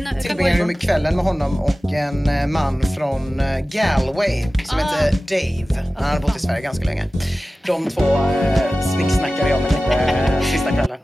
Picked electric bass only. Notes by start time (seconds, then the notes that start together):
0.11 F#1
0.40 F1
0.83 F1
1.11 F#1
1.41 F#1
1.68 muted picked electric bass stroke
1.84 F#2
2.13 G#1
2.26 A#1
2.55 F#1
2.83 F#2
3.12 F1
3.27 E1
3.40 F1
3.85 F1
4.27 A#1
4.71 G#1
5.00 F1
5.42 E1
5.70 F1
6.00 F1
6.28 muted picked electric bass stroke
6.43 F2
6.73 F1
6.85 G#1
7.14 F1
8.00 F#1
8.43 G#1
8.72 F#1
8.85 F#2
9.42 F#1
9.86 G#1
10.00 E1
10.15 F1
10.28 F#1
10.73 A#1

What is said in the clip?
Jag kan gå Tillbringade in. med kvällen med honom och en eh, man från eh, Galway som Ah. heter Dave. Han hade bott i. Sverige ganska länge. De två eh, snicksnackade jag med lite eh, sista kvällen.